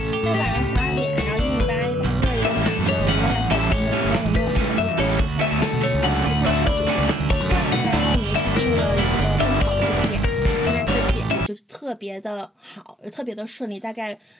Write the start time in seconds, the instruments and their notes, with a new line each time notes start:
Already playing: clean electric guitar A2 C#4 E4 A4
0.13 clean electric guitar G4, closed hi-hat
0.23 fingered electric bass A2
0.34 clean electric guitar G4, snare, closed hi-hat
0.45 fingered electric bass A1
0.55 fingered electric bass C#2, clean electric guitar A2, closed hi-hat
0.76 fingered electric bass D2, clean electric guitar D2 A3 F#4, kick, closed hi-hat
0.97 clean electric guitar C#5, closed hi-hat
1.18 fingered electric bass C#2, clean electric guitar F#4 A4, snare, closed hi-hat
1.38 fingered electric bass D2, clean electric guitar D3 D5, kick, closed hi-hat
1.59 clean electric guitar E2 B4, kick, closed hi-hat
1.81 clean electric guitar F#2, closed hi-hat
2.03 fingered electric bass B1, clean electric guitar G2, snare, closed hi-hat
2.23 fingered electric bass A1, clean electric guitar A2 G4, muted overdriven electric guitar stroke, kick, crash
2.43 overdriven electric guitar E3 G3 C#4 E4, clean electric guitar C#4 E5, closed hi-hat
2.57 fingered electric bass A1
2.65 clean electric guitar E3 A4, muted overdriven electric guitar stroke, snare, closed hi-hat
2.78 fingered electric bass F#2
2.86 clean electric guitar G3 C#5, muted overdriven electric guitar stroke, closed hi-hat
2.99 fingered electric bass G1
3.08 overdriven electric guitar E3 G3 C#4 E4, clean electric guitar B3 F#5, closed hi-hat
3.18 clean electric guitar C#4
3.29 fingered electric bass A1, clean electric guitar E2, muted overdriven electric guitar stroke, closed hi-hat
3.50 fingered electric bass A1, overdriven electric guitar E3 G3 C#4 E4, clean electric guitar A4 E5, closed hi-hat
3.71 fingered electric bass A1, clean electric guitar A2 G4 C#5, muted overdriven electric guitar stroke, kick, closed hi-hat
3.92 overdriven electric guitar E3 G3 C#4 E4, clean electric guitar C#4, closed hi-hat
4.04 fingered electric bass G1
4.13 clean electric guitar E3, muted overdriven electric guitar stroke, snare, closed hi-hat
4.25 fingered electric bass A1
4.35 clean electric guitar G3 B4, muted overdriven electric guitar stroke, kick, closed hi-hat
4.47 fingered electric bass C#2
4.56 overdriven electric guitar E3 G3 C#4 E4, clean electric guitar C#4, kick, snare, closed hi-hat
4.77 clean electric guitar E2 E5, fingered electric bass F#2, muted overdriven electric guitar stroke, closed hi-hat
4.98 fingered electric bass A1, overdriven electric guitar E3 G3 C#4 E4, clean electric guitar A4 C#5, closed hi-hat
5.19 clean electric guitar D2 F#4, fingered electric bass D2, muted overdriven electric guitar stroke, kick, closed hi-hat
5.39 overdriven electric guitar D3 F#3 A3 D4, clean electric guitar B3 E5, closed hi-hat
5.51 fingered electric bass D2, clean electric guitar C#4
5.60 clean electric guitar A4, muted overdriven electric guitar stroke, snare, closed hi-hat
5.73 fingered electric bass B2
5.81 clean electric guitar A3 C#5, muted overdriven electric guitar stroke, closed hi-hat
5.94 fingered electric bass C#2
6.03 overdriven electric guitar D3 F#3 A3 D4, clean electric guitar C#4 F#5, closed hi-hat
6.24 fingered electric bass D2, clean electric guitar A2, muted overdriven electric guitar stroke, closed hi-hat
6.45 fingered electric bass D2, overdriven electric guitar D3 F#3 A3 D4, clean electric guitar F#4 E5, closed hi-hat
6.67 clean electric guitar D2 E4 D5, fingered electric bass D2, muted overdriven electric guitar stroke, kick, closed hi-hat
6.77 clean electric guitar F#4
6.87 overdriven electric guitar D3 F#3 A3 D4, clean electric guitar C#4, closed hi-hat
6.98 fingered electric bass C#2
7.09 clean electric guitar D3, muted overdriven electric guitar stroke, snare, closed hi-hat
7.20 fingered electric bass D2
7.30 clean electric guitar A3 C#5, muted overdriven electric guitar stroke, kick, closed hi-hat
7.40 fingered electric bass F#2
7.50 overdriven electric guitar D3 F#3 A3 D4, clean electric guitar B3, kick, snare
7.61 clean electric guitar C#4
7.71 clean electric guitar A2 F#5, fingered electric bass B2, muted overdriven electric guitar stroke, snare
7.84 snare
7.93 fingered electric bass D2, overdriven electric guitar D3 F#3 A3 D4, clean electric guitar E4 D5, snare
8.04 clean electric guitar F#4
8.13 fingered electric bass G1, clean electric guitar G2 E4, muted overdriven electric guitar stroke, kick, crash
8.24 clean electric guitar G4
8.35 overdriven electric guitar D3 G3 A#3 D4, clean electric guitar E4 E5, snare, closed hi-hat
8.46 fingered electric bass G1
8.56 clean electric guitar D3 A#4, muted overdriven electric guitar stroke, snare, closed hi-hat
8.66 fingered electric bass E2
8.76 clean electric guitar A#3 D5, muted overdriven electric guitar stroke, closed hi-hat
8.87 fingered electric bass E1
8.97 overdriven electric guitar D3 G3 A#3 D4, clean electric guitar E4 F#5, snare, closed hi-hat
9.18 fingered electric bass G1, clean electric guitar D3, muted overdriven electric guitar stroke, closed hi-hat
9.39 fingered electric bass G1, overdriven electric guitar D3 G3 A#3 D4, clean electric guitar G4 E5, closed hi-hat
9.60 fingered electric bass G1, clean electric guitar G2 E4 D5, muted overdriven electric guitar stroke, kick, closed hi-hat
9.71 clean electric guitar G4
9.82 overdriven electric guitar D3 G3 A#3 D4, clean electric guitar E4, closed hi-hat
9.92 fingered electric bass E1
10.01 clean electric guitar D3, muted overdriven electric guitar stroke, snare, closed hi-hat
10.14 fingered electric bass G1
10.24 clean electric guitar A#3 A#4, muted overdriven electric guitar stroke, kick, closed hi-hat
10.34 fingered electric bass C#2
10.45 clean electric guitar E2, overdriven electric guitar D3 G3 A#3 D4, kick, closed hi-hat
10.65 fingered electric bass E2, clean electric guitar F#2 E5, muted overdriven electric guitar stroke, snare, closed hi-hat
10.86 fingered electric bass G1, clean electric guitar G2 C#5, overdriven electric guitar D3 G3 A#3 D4, snare, closed hi-hat
11.09 fingered electric bass A1, clean electric guitar A2 G4, muted overdriven electric guitar stroke, kick, closed hi-hat
11.30 overdriven electric guitar E3 G3 C#4 E4, clean electric guitar C#4 E5, closed hi-hat
11.40 fingered electric bass A1